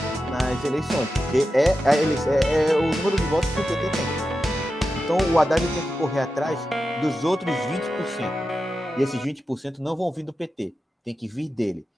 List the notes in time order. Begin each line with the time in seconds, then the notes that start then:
Already playing: E3 A3 B3 E4 A4 E5 B5 E6
0.02 A3 B3 E4 A4
0.14 E1 E3 B3 E4 F#4 G#4 F#5, muted clean electric guitar stroke, closed hi-hat
0.28 C#4
0.40 E1 G#3, kick, closed hi-hat
0.53 muted clean electric guitar stroke
0.65 B3, closed hi-hat
0.78 E1
0.90 C#4, snare, closed hi-hat
1.15 F#1 B3 E4 F#4 G#4, muted clean electric guitar stroke, kick, closed hi-hat
1.29 F#3
1.40 G#3, closed hi-hat
1.54 muted clean electric guitar stroke
1.66 G#1, kick, closed hi-hat
1.79 C#4
1.91 muted clean electric guitar stroke, snare, closed hi-hat
2.03 G#1 B3 E4 F#4 B4
2.16 E1 E3 A3 B3 D4 F#4 A4 A5, closed hi-hat
2.29 B1
2.42 E1 A4, kick, closed hi-hat
2.55 muted clean electric guitar stroke
2.67 F#3 A4, closed hi-hat
2.79 E1 G#3
2.92 muted clean electric guitar stroke, snare, closed hi-hat
3.05 G#3
3.17 F#1 F#3 B3 D4 F#4 A4 B4, kick, closed hi-hat
3.43 E1, kick, closed hi-hat
3.55 G#3 C#5
3.67 A1, muted clean electric guitar stroke, closed hi-hat
3.80 A3
3.92 F#1 A3 B4, snare, closed hi-hat
4.06 B3 D4 F#4 A4
4.17 E1 E3 A3 D4 G4 A4 C#5 D5 G5, muted clean electric guitar stroke, closed hi-hat
4.31 B3
4.43 E1 A3 D4 G4 A4 B4, kick, snare, crash
4.70 A4
4.81 E1 A3 D4 G4 A4, kick, snare
4.95 A4
5.19 E1 A3 D4 G4 A4, kick, snare
5.44 F4 B4 F5 G#5 C#6
5.57 C#2 C#3 B3 C#4 F4, kick, snare, crash
5.64 G#4
6.45 B2 C#4 F#4 C#5 F#5 B5 C#6
6.71 A#3
7.46 B3 C#4 F#4 B4 D#5
7.71 G#3 B3 C#4 F#4 B4 C#5
8.21 B2 F#3 B3 D#4 F#4 B4 D#5 D#6
8.49 F#3